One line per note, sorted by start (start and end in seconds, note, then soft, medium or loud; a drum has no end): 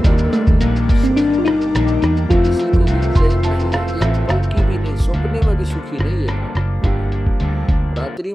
0.00 0.32 D#3 medium
0.00 2.25 G3 medium
0.00 0.34 A#3 loud
0.00 2.26 A#3 medium
0.04 0.27 D#2 loud
0.04 0.33 G3 medium
0.04 0.32 A#3 medium
0.04 0.31 D4 medium
0.04 2.27 D#4 medium
0.04 2.29 A#4 medium
0.04 2.28 A#4 medium
0.04 2.27 D5 medium
0.04 2.28 G5 medium
0.04 2.29 A#5 medium
0.04 2.29 D6 medium
0.04 kick loud
0.04 closed hi-hat medium
0.04 shaker medium
0.18 shaker medium
0.33 0.60 G3 soft
0.33 0.62 A3 medium
0.33 0.61 A#3 medium
0.33 0.61 D4 medium
0.33 closed hi-hat medium
0.33 shaker medium
0.47 0.59 D#2 loud
0.47 kick loud
0.47 shaker medium
0.60 0.90 A#1 loud
0.60 0.89 D#3 medium
0.60 0.89 G3 medium
0.60 1.05 A#3 loud
0.60 0.89 A#3 medium
0.60 0.88 D4 medium
0.60 closed hi-hat medium
0.60 shaker medium
0.76 shaker medium
0.89 1.70 G1 loud
0.89 1.17 G3 medium
0.89 1.18 A#3 medium
0.89 1.18 D4 medium
0.89 kick loud
0.89 closed hi-hat medium
0.89 shaker medium
1.03 1.18 C4 medium
1.03 shaker medium
1.16 1.46 D#3 medium
1.16 1.46 G3 medium
1.16 1.46 A#3 medium
1.16 1.39 D4 loud
1.16 1.45 D4 medium
1.16 closed hi-hat medium
1.16 shaker medium
1.33 shaker soft
1.38 1.46 F4 medium
1.45 1.74 G3 medium
1.45 1.75 A#3 medium
1.45 1.74 D4 medium
1.45 2.01 D#4 loud
1.45 cross-stick loud
1.45 closed hi-hat soft
1.45 shaker medium
1.61 shaker medium
1.75 1.97 A#1 medium
1.75 2.03 D#3 medium
1.75 2.03 G3 medium
1.75 2.03 A#3 medium
1.75 2.01 D4 medium
1.75 cross-stick medium
1.75 closed hi-hat medium
1.75 shaker medium
1.88 shaker medium
2.02 2.25 E2 medium
2.02 2.32 G3 soft
2.02 2.32 A#3 medium
2.02 2.31 D4 medium
2.02 2.15 D#4 loud
2.02 cross-stick medium
2.02 closed hi-hat soft
2.02 shaker medium
2.17 shaker soft
2.29 2.53 F2 loud
2.29 2.59 F2 medium
2.29 2.59 C3 medium
2.29 2.60 E3 medium
2.29 4.52 F3 medium
2.29 4.53 A3 medium
2.29 2.59 A3 medium
2.29 4.53 C4 medium
2.29 2.58 C4 loud
2.29 4.24 F4 loud
2.29 4.55 F4 medium
2.29 4.55 A4 medium
2.29 4.55 C6 medium
2.29 4.55 E6 loud
2.29 kick loud
2.29 closed hi-hat medium
2.29 shaker medium
2.33 4.55 A4 medium
2.33 3.99 E5 medium
2.44 shaker medium
2.59 2.87 E3 soft
2.59 2.88 A3 medium
2.59 2.87 C4 medium
2.59 closed hi-hat medium
2.59 shaker soft
2.73 2.85 F2 loud
2.73 kick medium
2.73 shaker medium
2.87 3.10 C2 medium
2.87 3.16 F2 medium
2.87 3.16 C3 medium
2.87 3.16 E3 medium
2.87 3.15 A3 medium
2.87 3.14 C4 medium
2.87 closed hi-hat medium
2.87 shaker medium
3.02 shaker medium
3.15 3.96 F1 loud
3.15 3.43 E3 medium
3.15 3.43 A3 medium
3.15 3.44 C4 medium
3.15 3.42 C6 medium
3.15 kick loud
3.15 closed hi-hat medium
3.15 shaker medium
3.30 shaker soft
3.43 3.72 C3 medium
3.43 3.72 E3 medium
3.43 3.72 A3 medium
3.43 3.71 C4 medium
3.43 3.70 A5 medium
3.43 closed hi-hat medium
3.43 shaker medium
3.60 shaker soft
3.72 4.00 E3 medium
3.72 4.00 A3 medium
3.72 4.00 C4 medium
3.72 3.99 F5 medium
3.72 cross-stick loud
3.72 closed hi-hat soft
3.72 shaker soft
3.88 shaker medium
4.00 4.23 A1 medium
4.00 4.29 F2 medium
4.00 4.29 C3 loud
4.00 4.29 E3 medium
4.00 4.28 A3 loud
4.00 4.27 C4 medium
4.00 4.27 E5 medium
4.00 cross-stick loud
4.00 closed hi-hat medium
4.00 shaker medium
4.14 shaker medium
4.28 4.51 F#1 medium
4.28 4.57 E3 medium
4.28 4.57 A3 medium
4.28 4.57 C4 medium
4.28 4.55 F5 medium
4.28 cross-stick medium
4.28 closed hi-hat soft
4.28 shaker soft
4.43 shaker medium
4.55 5.03 G1 medium
4.55 4.85 G2 medium
4.55 4.85 D3 medium
4.55 4.86 F3 medium
4.55 6.78 G3 medium
4.55 4.85 A#3 medium
4.55 6.79 D4 medium
4.55 6.80 F4 medium
4.55 kick loud
4.55 closed hi-hat medium
4.59 4.84 D4 medium
4.59 6.81 A#4 medium
4.85 5.13 F3 soft
4.85 5.13 A#3 soft
4.85 5.13 D4 medium
4.85 closed hi-hat soft
5.00 kick medium
5.13 5.36 D2 medium
5.13 5.42 G2 medium
5.13 5.42 D3 medium
5.13 5.42 F3 medium
5.13 5.42 A#3 medium
5.13 5.40 D4 medium
5.13 closed hi-hat medium
5.41 5.76 D2 medium
5.41 5.70 F3 soft
5.41 5.71 A#3 soft
5.41 5.70 D4 medium
5.41 kick medium
5.41 closed hi-hat medium
5.70 5.98 D3 medium
5.70 5.99 F3 medium
5.70 5.98 A#3 medium
5.70 5.97 D4 medium
5.70 closed hi-hat medium
5.98 6.44 G1 medium
5.98 6.27 F3 medium
5.98 6.27 A#3 medium
5.98 6.27 D4 medium
5.98 cross-stick medium
5.98 closed hi-hat soft
6.27 6.55 G2 medium
6.27 6.56 D3 medium
6.27 6.56 F3 medium
6.27 6.55 A#3 medium
6.27 6.54 D4 medium
6.27 cross-stick medium
6.27 closed hi-hat medium
6.55 6.78 F#1 medium
6.55 6.83 F3 soft
6.55 6.84 A#3 soft
6.55 6.83 D4 medium
6.55 cross-stick medium
6.55 closed hi-hat soft
6.81 7.29 G1 medium
6.81 7.12 G2 medium
6.81 7.12 D3 medium
6.81 7.12 F3 medium
6.81 8.17 G3 medium
6.81 7.12 A#3 medium
6.81 8.17 D4 medium
6.81 8.17 F4 medium
6.81 kick loud
6.81 closed hi-hat medium
6.85 7.11 D4 medium
6.85 8.17 G4 medium
7.12 7.40 F3 soft
7.12 7.40 A#3 medium
7.12 7.40 D4 medium
7.12 closed hi-hat soft
7.26 kick medium
7.40 7.63 D2 medium
7.40 7.68 G2 medium
7.40 7.69 D3 medium
7.40 7.69 F3 medium
7.40 7.68 A#3 medium
7.40 7.67 D4 medium
7.40 closed hi-hat medium
7.68 8.02 D2 medium
7.68 7.97 F3 soft
7.68 7.97 A#3 medium
7.68 7.97 D4 medium
7.68 kick loud
7.68 closed hi-hat medium
7.96 8.17 D3 medium
7.96 8.17 F3 medium
7.96 8.17 A#3 medium
7.96 8.17 D4 medium
7.96 closed hi-hat medium